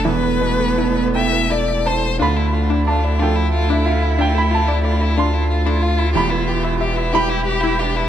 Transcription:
X:1
M:6/8
L:1/16
Q:3/8=61
K:Ddor
V:1 name="Upright piano"
z6 g4 a2 | b4 a2 g3 e f2 | g b a4 c'6 | b6 b6 |]
V:2 name="Upright piano"
E,,2 B,,2 A,2 E2 A2 E2 | D,,6 [F,DA]6- | [F,DA]12 | E,,6 [G,EG]6 |]
V:3 name="Analog synth pad"
[A,EA]12 | [A,DA]12- | [A,DA]12 | [GBe]12 |]
V:4 name="Synth pluck"
E B B A E B A B E e B z | D A F D d d D z2 D F z | D A F D d d D z2 D F z | E B G E e e E z2 E G z |]
V:5 name="Violin"
B6 e2 d2 c2 | F E F E F E F E F E F E | F E F E F E F E F E F E | G E G E G E G E G E G E |]
V:6 name="Cello"
B,8- B,2 z2 | D6 E6- | E6 F6- | F6 G2 G2 D2 |]
V:7 name="Sub bass" clef=bass
E,,,12 | D,,12- | D,,12 | E,,,12 |]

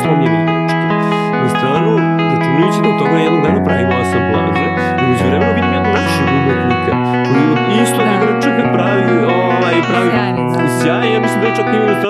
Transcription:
X:1
M:4/4
L:1/16
Q:1/4=140
K:F#mix
V:1 name="Clean electric guitar"
E,2 E2 G2 E2 G,2 G2 B,2 G2 | E,2 E2 G2 E2 G,2 G2 B,2 G2 | F,,2 C2 F2 C2 E,2 F2 B,2 F2 | F,,2 C2 F2 B, C E,2 F2 B,2 F2 |
B,,2 B, C A,2 F2 C2 F2 A,2 C2 | B,,2 C2 A,2 F2 B, C E F A,2 B,,2 | B,,2 E2 B,2 =G2 E2 G2 B,2 E2 |]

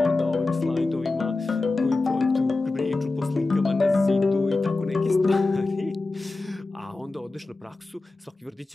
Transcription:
X:1
M:12/8
L:1/8
Q:3/8=138
K:Em
V:1 name="Kalimba"
[de] c B2 E3 e3 c B- | B a g2 c3 A3 z E- | E e d2 G3 B3 G F- | F z8 z3 |
z12 |]
V:2 name="Kalimba" clef=bass
E,2 z E,2 E z2 A,2 A,2 | C2 z C2 c z2 D,2 D,2 | G,2 z G,2 G z2 E,2 E,2 | [G,Gg]12- |
[G,Gg]12 |]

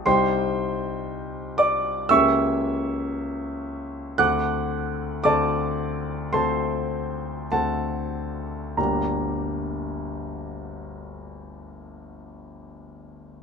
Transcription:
X:1
M:4/4
L:1/8
Q:1/4=53
K:Gm
V:1 name="Grand piano"
[cgc']3 [dd'] [=e^c'=e']4 | [^fd'^f']2 [dad']2 [cac']2 [Afa]2 | [G,,,D,,G,B,DGb]8 |]
V:2 name="Grand piano"
[C,,G,EG]4 [^C,,^A,^CG]4 | [D,,A,CA]2 [D,,A,CA]2 [D,,A,CA]2 [D,,A,C]2 | z8 |]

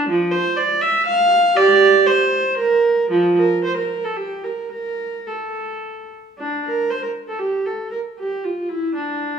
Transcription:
X:1
M:3/4
L:1/16
Q:1/4=116
K:Dm
V:1 name="Viola"
F,2 c2 d2 e2 f4 | [Gd]4 c4 B4 | F,2 B2 c B2 A G2 B2 | B4 A6 z2 |
D2 B2 c B2 A G2 A2 | B2 G2 F2 E2 D4 |]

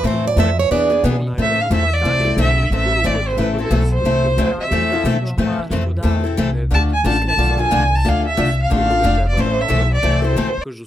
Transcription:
X:1
M:4/4
L:1/16
Q:"Swing" 1/4=180
K:Am
V:1 name="Violin"
z16 | e2 f2 e2 d6 e4 | e4 d2 c2 B2 A4 c2- | c6 e8 z2 |
z16 | a2 ^g2 a2 a4 g4 a2 | f2 e4 f2 f6 d2 | c2 e4 d4 c4 z2 |]
V:2 name="Steel-string acoustic guitar"
c2 d2 e2 ^c2 d4 z4 | z16 | z16 | z16 |
z16 | z16 | z16 | z16 |]
V:3 name="Steel-string acoustic guitar"
[E,A,CEA]2 z2 [E,A,CEA] z3 [E,B,D^G]2 [B,DG]2 [E,B,DG] z3 | [E,A,CEA]2 z2 [E,A,CEA] z3 [E,A,CEA]2 [CEA]2 [E,A,CEA] z3 | [E,A,CEA]2 z2 [E,A,CEA] z3 [E,A,CEA]2 [CEA]2 [E,A,CEA] z3 | [E,A,CEA]2 z2 [E,A,CEA] z3 [E,A,CEA]2 [CEA]2 [E,A,CEA] z3 |
[E,A,CEA]2 z2 [E,A,CEA] z3 [E,A,CEA]2 [CEA]2 [E,A,CEA] z3 | [D,A,DFA]2 z2 [D,A,DFA]2 z2 [D,A,DFA]2 [DFA]2 [D,A,DFA]2 z2 | [D,A,DFA]2 z2 [D,A,DFA]2 z2 [D,A,DFA]2 [DFA]2 [D,A,DFA]2 z2 | [E,A,CEA]2 z2 [E,A,CEA]2 z2 [E,A,CEA]2 [CEA]2 [E,A,CEA]2 z2 |]
V:4 name="Upright bass" clef=bass
A,,4 F,,4 E,,4 B,,4 | A,,4 E,,4 C,,4 B,,,4 | A,,,4 ^G,,,4 A,,,4 B,,,4 | C,,4 D,,2 z2 E,,4 B,,4 |
A,,2 z2 F,,4 E,,4 C,,4 | D,,4 A,,,4 B,,,4 C,,4 | D,,4 C,,4 A,,,4 F,,,4 | A,,,4 B,,,4 C,,4 D,,2 z2 |]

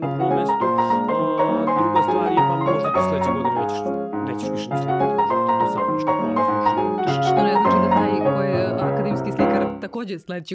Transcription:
X:1
M:4/4
L:1/16
Q:"Swing" 1/4=205
K:Db
V:1 name="Upright piano"
[Ff]2 [Gg]2 [Aa]2 [Bb]2 [cc']2 [Bb]2 [Bb]2 [cc']2- | [cc']2 [dbd']4 [cac']4 [Bb]2 [Aa]2 [Gg]2 | [Bb]3 c' [dd']2 [ee']2 [dd']3 b [dd']2 [Bb]2 | [Afa]12- [Afa]2 z2 |
[Ff]2 [Gg]2 [Aa]2 [Bb]2 [cc']2 [Bb]2 [Bb]2 [cc']2- | [cc']2 [dbd']4 [cac']4 [Bb]2 [Aa]2 [Gg]2 | [Ff]2 [Gg]2 [Aa]2 [Bb]2 [cc']3 b [Aa]3 e | [DAd]12 z4 |
[D,,A,,F,A,DF]2 z12 z2 |]
V:2 name="Upright piano" clef=bass
D,4 [A,D]4 B,,4 [A,B,=D]4 | E,4 [=G,B,E]4 A,,4 [_G,A,E]4 | D,4 [F,A,D]4 G,,4 [F,B,D]4 | A,,4 [F,A,D]4 A,,4 [E,A,C]4 |
D,4 [F,A,D]4 B,,4 [F,A,=D]4 | E,4 [=G,B,E]4 A,,4 [_G,A,E]4 | D,4 [F,A,D]4 [G,,G,B,D]4 [A,,E,A,C]4 | D,4 [B,,,B,,]4 [D,,D,]4 [C,,C,]4 |
z16 |]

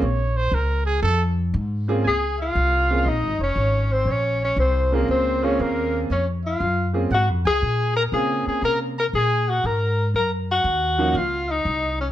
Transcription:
X:1
M:4/4
L:1/16
Q:"Swing" 1/4=119
K:Bbm
V:1 name="Trumpet"
d2 c2 B2 A2 =A2 z6 | a2 f6 e2 d4 c2 | d2 d2 c2 B2 c2 d2 B3 z | d2 f4 z2 g2 a4 b2 |
a2 a2 b2 b2 a2 g2 b3 z | b2 g6 f2 e4 d2 |]
V:2 name="Tenor saxophone"
z16 | A2 F6 E2 D4 C2 | D2 D2 C2 B,2 C2 D2 B,3 z | D2 F4 z2 G2 A4 B2 |
A2 A2 B2 B2 A2 G2 B3 z | B2 G6 F2 E4 D2 |]
V:3 name="Upright piano"
z12 z2 [B,CDFA]2 | z6 [B,CDFA]2 z8 | z6 [B,CDFA]4 [B,CDFA]6 | z6 [B,CDFA]2 z8 |
[B,CDFA]6 z8 z2 | z6 [F,B,DEG]2 z8 |]
V:4 name="Upright bass" clef=bass
B,,,4 D,,4 F,,4 A,,4 | D,,4 C,,4 (3B,,,2 A,,,2 F,,,2 A,,,4 | B,,,4 C,,4 D,,4 E,,4 | F,,4 G,,4 (3A,,2 F,,2 D,,2 B,,4 |
D,2 z2 C,4 B,,4 A,,4 | G,,4 E,,4 D,,4 C,,4 |]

